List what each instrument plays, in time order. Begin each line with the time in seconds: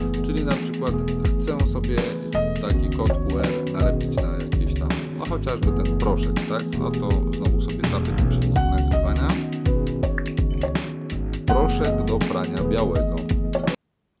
Already playing: upright bass F#1, tine electric piano E3 A3 B3 G#4
0.14 closed hi-hat
0.37 closed hi-hat
0.51 snare, closed hi-hat
0.74 closed hi-hat
0.87 upright bass E1, tine electric piano E3 A3, closed hi-hat
0.92 tine electric piano B3 G#4
1.08 closed hi-hat
1.25 kick, closed hi-hat
1.47 muted upright bass stroke, closed hi-hat
1.60 upright bass F#1, kick, closed hi-hat
1.84 closed hi-hat
1.97 felt piano B4, snare, closed hi-hat
2.33 upright bass E1, tine electric piano E3 A3 B3, felt piano D#5, closed hi-hat
2.38 tine electric piano A4
2.56 closed hi-hat
2.69 upright bass C#2, tine electric piano D#3 B3 C#4, kick, closed hi-hat
2.74 tine electric piano F#4
2.92 closed hi-hat
3.06 kick, closed hi-hat
3.10 felt piano C#5
3.27 tine electric piano D#3 B3, closed hi-hat
3.31 tine electric piano C#4 F#4
3.40 felt piano C#5, closed hi-hat
3.44 felt piano B4, snare
3.67 closed hi-hat
3.77 upright bass B1, tine electric piano D#3 B3 C#4, kick, closed hi-hat
3.82 tine electric piano F#4, felt piano D#5
3.89 tine electric piano G#4
4.01 closed hi-hat
4.17 felt piano C#5, kick, closed hi-hat
4.40 muted upright bass stroke, closed hi-hat
4.52 upright bass C#2, kick, closed hi-hat
4.76 closed hi-hat
4.90 snare, closed hi-hat
5.25 upright bass G#1, closed hi-hat
5.49 closed hi-hat
5.61 upright bass F#1, tine electric piano E3 A3, kick, closed hi-hat
5.66 tine electric piano B3 G#4
5.85 closed hi-hat
6.00 closed hi-hat
6.23 closed hi-hat
6.36 snare, closed hi-hat
6.59 closed hi-hat
6.72 upright bass E1, tine electric piano E3 A3 B3, closed hi-hat
6.78 tine electric piano G4
6.84 tine electric piano G#4
6.94 closed hi-hat
7.10 kick, closed hi-hat
7.33 muted upright bass stroke, closed hi-hat
7.45 upright bass G#1, kick, closed hi-hat
7.69 closed hi-hat
7.83 upright bass E1, snare, closed hi-hat
8.05 closed hi-hat
8.18 upright bass B1, tine electric piano E3 A3 B3, kick, closed hi-hat
8.24 tine electric piano C#4
8.42 closed hi-hat
8.53 upright bass C#2, tine electric piano D#3 B3 C#4, felt piano F#5, kick, closed hi-hat
8.59 tine electric piano F#4
8.78 closed hi-hat
8.91 felt piano D#5, kick, closed hi-hat
9.14 tine electric piano D#3 B3 C#4, closed hi-hat
9.20 tine electric piano D#4
9.29 snare, closed hi-hat
9.52 closed hi-hat
9.64 upright bass B1, tine electric piano D#3 B3 C#4, felt piano B4, kick, closed hi-hat
9.69 tine electric piano F#4
9.76 tine electric piano G#4
9.87 closed hi-hat
10.03 felt piano C#5, kick, closed hi-hat
10.26 muted upright bass stroke, closed hi-hat
10.37 upright bass C#2, kick, closed hi-hat
10.61 felt piano C#5, closed hi-hat
10.75 snare, closed hi-hat
11.10 upright bass G#1, closed hi-hat
11.33 closed hi-hat
11.48 upright bass F#1, tine electric piano E3 A3 B3, felt piano F#5, kick, closed hi-hat
11.53 tine electric piano G#4
11.70 closed hi-hat
11.84 felt piano D#5, closed hi-hat
12.08 closed hi-hat
12.21 snare, closed hi-hat
12.44 closed hi-hat
12.57 upright bass E1, tine electric piano E3, felt piano B4, closed hi-hat
12.61 tine electric piano A3 B3 G#4
12.78 closed hi-hat
12.95 felt piano D#5, kick, closed hi-hat
13.17 muted upright bass stroke, closed hi-hat
13.29 upright bass F#1, kick, closed hi-hat
13.53 felt piano C#5, closed hi-hat
13.63 felt piano C#5, snare
13.68 felt piano B4, closed hi-hat